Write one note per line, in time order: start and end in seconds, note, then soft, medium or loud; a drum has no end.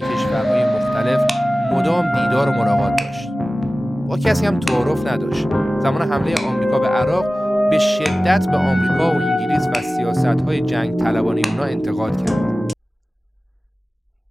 0.00 2.08 A#2 medium
0.00 5.47 C#3 medium
0.00 2.09 G#3 medium
0.00 4.62 G#3 medium
0.00 5.47 A#3 medium
0.00 2.11 C4 medium
0.00 2.10 C#4 medium
0.00 0.46 C5 loud
0.00 downlifter medium
0.25 kick medium
0.44 1.30 D#5 loud
1.29 1.64 F5 loud
1.29 finger snap loud
1.64 1.72 E5 medium
1.71 2.05 B1 medium
1.71 4.24 F5 loud
2.11 2.47 A#1 loud
2.11 4.62 A#2 medium
2.11 4.63 G#3 medium
2.11 4.63 C#4 medium
2.16 4.64 C5 medium
2.78 2.94 C#2 medium
2.98 finger snap loud
3.40 4.07 A#1 medium
3.63 kick medium
4.25 4.58 F2 medium
4.66 5.01 D#2 medium
4.66 5.51 D#3 medium
4.66 5.51 C#4 medium
4.66 5.52 F4 medium
4.66 8.01 G4 medium
4.66 5.50 G4 medium
4.66 8.01 C5 medium
4.66 5.52 C5 medium
4.66 finger snap loud
5.32 5.47 A1 medium
5.32 kick medium
5.49 5.85 G#1 loud
5.49 8.00 G#3 medium
5.49 8.02 G#3 medium
5.49 8.01 G4 medium
5.49 8.01 A#4 medium
5.49 kick loud
5.55 8.02 C5 medium
6.16 6.84 A#1 medium
6.16 kick medium
6.36 7.22 C5 loud
6.36 finger snap loud
7.01 kick medium
7.21 8.07 D#5 loud
8.04 8.39 F#1 loud
8.04 8.89 F#3 medium
8.04 8.89 E4 medium
8.04 8.90 G#4 medium
8.04 8.90 A#4 medium
8.04 8.47 F#5 loud
8.04 finger snap loud
8.47 8.81 F#1 medium
8.47 10.97 F#5 loud
8.87 9.23 F1 loud
8.87 12.22 F3 medium
8.87 12.24 F3 medium
8.87 12.24 C4 medium
8.87 12.23 D#4 medium
8.87 12.24 D#4 medium
8.87 12.24 F#4 medium
8.87 12.24 A4 medium
8.92 8.98 G#4 medium
8.99 12.28 A4 medium
9.55 9.70 F1 medium
9.55 kick medium
9.75 finger snap loud
10.16 10.84 C2 medium
10.39 kick medium
11.01 11.34 A#1 loud
11.43 11.77 A1 medium
11.43 finger snap loud
12.08 12.24 B1 medium
12.08 kick medium
12.25 12.61 A#1 loud
12.25 12.73 A#2 medium
12.25 12.73 G#3 medium
12.25 12.73 A#3 medium
12.25 12.73 C#4 medium
12.25 kick loud
12.25 closed hi-hat medium
12.31 12.73 C5 medium
12.70 closed hi-hat medium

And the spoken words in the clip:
کشورهای مختلف مدام دیدار و ملاقات داشت. با کسی هم تعارف نداشت. زمان حمله آمریکا به عراق به شدت به آمریکا و انگلیس و سیاستهای جنگ طلبانه اونا انتقاد کرد.